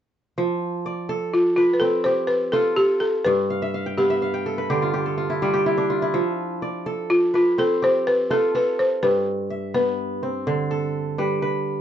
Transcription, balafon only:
1.34 1.55 F4 medium
1.56 1.76 F4 medium
1.74 1.81 B4 medium
1.80 2.05 A4 medium
2.04 2.30 C5 medium
2.27 2.53 B4 medium
2.52 2.78 A4 medium
2.77 2.88 G4 medium
3.00 3.26 A4 medium
3.25 3.99 B4 medium
3.98 4.90 G4 medium
7.10 7.34 F4 medium
7.35 7.46 F4 medium
7.59 7.81 A4 loud
7.84 8.08 C5 medium
8.07 8.18 B4 medium
8.31 8.56 A4 medium
8.55 8.80 B4 medium
8.79 9.04 C5 medium
9.03 9.73 B4 medium
9.75 10.66 B4 medium

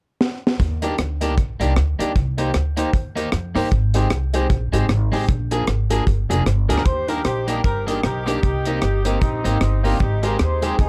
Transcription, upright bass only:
0.60 0.93 D#2 loud
0.99 1.38 D2 medium
1.38 1.57 A#1 medium
1.60 1.74 C2 loud
1.77 1.96 D2 loud
2.00 2.13 D#2 medium
2.16 2.49 C2 medium
2.55 2.88 D2 medium
2.93 3.27 D#2 medium
3.33 3.52 F2 loud
3.55 3.69 G1 medium
3.72 4.05 G#1 loud
4.11 4.44 C2 medium
4.50 4.70 A#1 medium
4.73 4.87 G#1 medium
4.89 5.08 G#1 loud
5.12 5.26 A1 medium
5.29 5.62 A#1 loud
5.68 6.01 G#1 medium
6.07 6.27 G1 medium
6.30 6.44 F1 loud
6.46 6.66 G1 loud
6.70 6.84 D2 loud
6.86 7.19 D#2 loud
7.25 7.59 A#1 medium
7.64 7.98 G1 medium
8.04 8.37 B1 medium
8.43 8.77 C2 medium
8.83 9.16 G1 medium
9.22 9.41 A#1 medium
9.45 9.59 G#1 medium
9.62 9.95 G1 medium
10.00 10.34 G#1 loud
10.40 10.73 D#2 medium
10.79 10.88 D2 medium

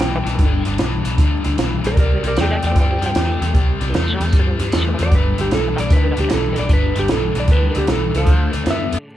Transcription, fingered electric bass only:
0.00 0.20 B1 medium
0.26 0.36 B1 medium
0.39 0.60 G1 loud
0.66 0.76 G1 medium
0.80 1.00 B1 medium
1.06 1.16 B1 medium
1.18 1.38 D2 medium
1.46 1.55 D2 medium
1.59 1.79 B1 medium
1.85 1.94 B1 medium
1.97 2.17 C2 medium
2.24 2.33 C2 medium
2.38 2.57 E2 medium
2.63 2.73 E2 medium
2.76 2.96 G2 medium
3.02 3.12 G2 medium
3.15 3.35 E2 medium
3.41 3.51 E2 medium
3.55 3.75 C2 medium
3.81 3.91 C2 medium
3.94 4.14 E2 medium
4.20 4.30 E2 medium
4.33 4.53 G2 medium
4.60 4.70 G2 medium
4.73 4.93 E2 medium
5.00 5.09 E2 medium
5.12 5.32 G1 medium
5.38 5.48 G1 medium
5.52 5.72 B1 medium
5.78 5.88 B1 medium
5.91 6.11 D2 medium
6.18 6.28 D2 medium
6.32 6.51 B1 medium
6.58 6.67 B1 medium
6.69 6.90 G1 medium
6.97 7.06 G1 medium
7.36 7.46 B1 medium
7.48 7.69 D2 loud
7.76 7.85 D2 medium
7.88 8.08 B1 medium
8.15 8.25 C#2 medium
8.27 8.47 D2 medium
8.54 8.64 D2 medium
8.66 8.87 F#2 medium
8.93 8.99 F#2 medium

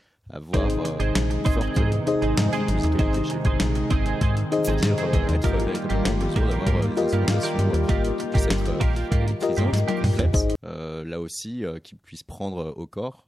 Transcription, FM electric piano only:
0.54 1.61 D#4 medium
0.54 1.62 G#4 medium
0.54 1.62 C5 medium
0.54 1.62 D#5 medium
2.07 2.88 D#4 medium
2.07 2.88 G#4 medium
2.07 2.88 C5 medium
2.07 2.88 D#5 medium
2.99 4.07 D#4 medium
2.99 4.07 G#4 medium
2.99 4.07 C5 medium
2.99 4.07 D#5 medium
4.52 5.33 D#4 medium
4.52 5.33 G#4 medium
4.52 5.33 C5 medium
4.52 5.33 D#5 medium
5.44 6.51 F4 medium
5.44 6.52 G4 medium
5.44 6.52 A#4 medium
5.44 6.52 D#5 medium
6.97 7.78 F4 medium
6.97 7.78 G4 medium
6.97 7.78 A#4 medium
6.97 7.78 D#5 medium
7.89 8.96 F4 medium
7.89 8.96 G4 medium
7.89 8.97 A#4 medium
7.89 8.97 D#5 medium
9.42 10.23 F4 medium
9.42 10.23 G4 medium
9.42 10.23 A#4 medium
9.42 10.23 D#5 medium
10.33 10.55 D#4 medium
10.33 10.55 G#4 medium
10.33 10.55 C5 medium
10.33 10.55 D#5 medium

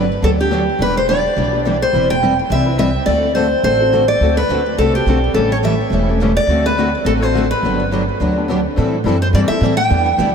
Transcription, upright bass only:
0.00 0.11 G1 medium
0.22 0.68 D2 medium
0.79 1.24 E1 medium
1.36 1.82 B1 medium
1.93 2.38 E1 medium
2.50 2.95 C2 medium
3.07 3.52 D2 medium
3.63 4.09 A1 medium
4.20 4.43 D2 medium
4.49 4.73 D2 medium
4.78 5.02 C2 medium
5.06 5.30 B1 medium
5.34 5.80 A1 medium
5.90 6.36 E1 medium
6.47 6.93 D2 medium
7.05 7.51 A1 medium
7.63 8.08 G1 medium
8.20 8.65 D2 medium
8.77 9.03 A2 medium
9.04 9.32 F#2 medium
9.33 9.48 G2 medium
9.49 muted upright bass stroke soft
9.61 9.89 A2 medium
9.90 10.17 E2 medium
10.18 10.35 D2 medium

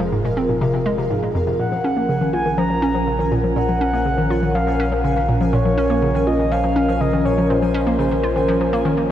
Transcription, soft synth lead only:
1.59 2.29 F#5 medium
2.33 2.56 G#5 loud
2.58 3.28 A#5 loud
3.56 4.56 F#5 loud
4.55 5.28 F5 loud
5.54 6.29 C#5 loud
6.27 6.53 D#5 loud
6.52 7.02 F5 loud
7.01 7.27 D#5 loud
7.25 7.51 C#5 medium
7.50 7.99 C5 medium
7.99 8.93 C5 medium

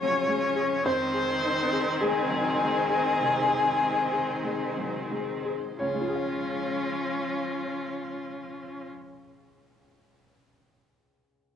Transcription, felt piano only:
0.00 0.81 F2 medium
0.00 0.28 F#3 medium
0.00 0.27 G#3 medium
0.00 0.89 C#4 medium
0.00 0.56 G#4 medium
0.00 0.81 C#5 loud
0.27 0.74 G#3 medium
0.56 0.85 G#4 medium
0.85 3.16 F2 loud
0.85 1.98 C5 loud
1.13 1.60 G#4 medium
1.42 1.89 D#4 medium
1.72 1.99 G#4 medium
2.01 2.49 G#3 medium
2.01 2.88 G#4 loud
2.29 2.60 F#3 medium
2.62 3.09 G#3 medium
2.90 3.39 G#4 medium
3.20 3.69 C3 medium
3.48 4.00 G#4 medium
3.81 4.32 D#4 medium
4.12 4.65 G#4 medium
4.43 4.98 G#3 medium
4.77 5.12 F#3 medium
5.11 5.65 G#3 medium
5.45 5.79 G#4 medium
5.79 8.91 C#2 medium
5.79 8.90 C#5 medium
5.87 8.98 C#3 medium
5.94 9.05 G#3 medium
6.01 9.12 F4 medium
6.08 9.19 G#4 medium
6.15 9.26 F5 medium

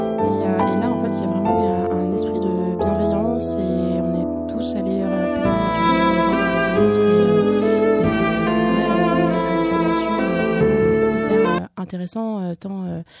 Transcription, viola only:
5.03 5.47 D4 medium
5.45 6.34 E4 loud
6.32 6.78 G4 medium
6.76 7.63 G#4 medium
7.61 8.05 A4 medium
8.04 8.49 G4 medium
8.47 9.31 F4 medium
9.32 10.21 E4 medium
10.19 10.62 G4 medium
10.61 11.46 A4 medium
11.45 11.58 C5 medium

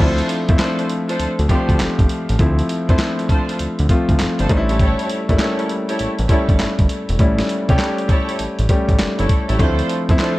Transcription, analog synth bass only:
0.00 0.22 D2 loud
0.49 0.57 F2 medium
1.20 1.27 D2 soft
1.39 1.47 D2 medium
1.69 1.77 D2 medium
1.80 1.88 G1 soft
1.99 2.07 G1 loud
2.30 2.37 A1 medium
2.39 2.62 D2 loud
2.89 2.97 F2 medium
3.60 3.68 D2 soft
3.80 3.87 D2 medium
4.09 4.17 D2 medium
4.20 4.28 G1 soft
4.40 4.47 G1 medium
4.50 4.95 A1 loud
5.30 5.37 G1 medium
6.00 6.08 A1 soft
6.19 6.27 A1 medium
6.49 6.57 G1 medium
6.60 6.68 G1 soft
6.79 6.87 G1 loud
7.09 7.17 E1 medium
7.20 7.42 A1 medium
7.69 7.77 C2 medium
8.40 8.47 A1 soft
8.59 8.67 A1 medium
8.89 8.97 A1 medium
9.00 9.07 G1 soft
9.19 9.27 G1 medium
9.49 9.57 A1 medium
9.60 9.82 D2 medium
10.09 10.17 F2 medium

